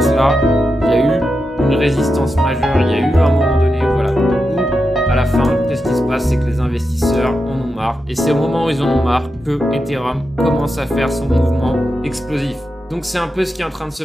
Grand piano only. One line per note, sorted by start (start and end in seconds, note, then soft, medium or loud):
0.04 0.41 E4 medium
0.04 0.30 C#5 medium
0.29 0.65 D#5 medium
0.42 0.65 G#3 medium
0.42 0.65 B3 medium
0.42 0.65 D#4 medium
0.42 0.65 E4 medium
0.81 1.04 G#3 medium
0.81 1.04 B3 medium
0.81 1.04 D#4 medium
0.81 1.04 E4 medium
0.81 1.08 E5 medium
1.09 1.14 C#5 medium
1.22 1.57 D#4 medium
1.22 2.20 B4 medium
1.58 1.81 A3 medium
1.58 1.82 C#4 medium
1.58 1.82 D#4 medium
1.58 1.82 F#4 medium
1.97 2.20 A3 medium
1.97 2.20 C#4 medium
1.97 2.20 D#4 medium
1.97 2.20 F#4 medium
2.38 2.97 D#5 medium
2.38 2.43 A#5 medium
2.63 3.02 G#5 medium
2.74 2.97 G#3 medium
2.74 2.98 B3 medium
2.74 2.98 D#4 medium
2.74 2.98 F#4 medium
3.03 3.08 F#5 medium
3.13 3.36 G#3 soft
3.13 3.37 B3 soft
3.13 3.37 D#4 soft
3.13 3.37 G#4 medium
3.13 3.41 E5 medium
3.41 3.80 G4 medium
3.41 3.76 D#5 medium
3.80 4.28 G4 medium
3.80 4.33 B4 medium
4.16 4.28 G3 medium
4.16 4.28 B3 medium
4.16 4.29 C#4 medium
4.16 4.28 F#4 medium
4.32 4.57 C#5 medium
4.58 4.70 D#5 medium
4.72 5.31 F#4 medium
4.72 4.97 C#5 medium
4.96 5.31 D#5 medium
5.33 5.45 A#3 medium
5.33 5.45 B3 medium
5.33 5.45 D#4 medium
5.33 5.45 F#4 medium
5.48 5.87 C#5 medium
5.85 6.44 G#3 medium
5.85 6.44 B3 medium
5.85 6.44 D#4 medium
5.85 6.44 F#4 medium
5.85 6.85 B4 medium
7.02 7.61 A#3 medium
7.02 7.61 C#4 medium
7.02 7.61 E4 medium
7.02 7.61 G#4 medium
8.17 8.77 A#3 medium
8.17 8.77 C#4 medium
8.17 8.77 E4 medium
8.17 8.77 G#4 medium
8.82 8.94 B3 medium
8.82 8.94 C#4 medium
8.82 8.95 E4 medium
8.82 8.94 G4 medium
9.60 9.72 A#3 medium
9.60 9.72 C#4 medium
9.60 9.72 E4 medium
9.60 9.72 G#4 medium
10.38 10.50 A#3 medium
10.38 10.50 C#4 medium
10.38 10.50 E4 medium
10.38 10.50 A#4 medium
10.90 11.13 A#3 medium
10.90 11.13 C#4 soft
10.90 11.13 E4 medium
10.90 11.13 G#4 medium
11.30 11.68 B3 medium
11.30 11.68 C#4 soft
11.30 11.68 E4 soft
11.30 11.68 A#4 medium
11.62 13.96 G#2 medium
11.62 13.96 G#3 medium
11.70 13.96 B3 medium
11.70 13.96 F#4 medium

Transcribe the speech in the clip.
cela, il y a eu une résistance majeure, il y a eu un moment donné où, voilà, où à la fin, qu'est-ce qui se passe? C'est que les investisseurs en ont marre. Et c'est au moment où ils en ont marre que Ethereum commence à faire son mouvement explosif. Donc c'est un peu ce qui est en train de se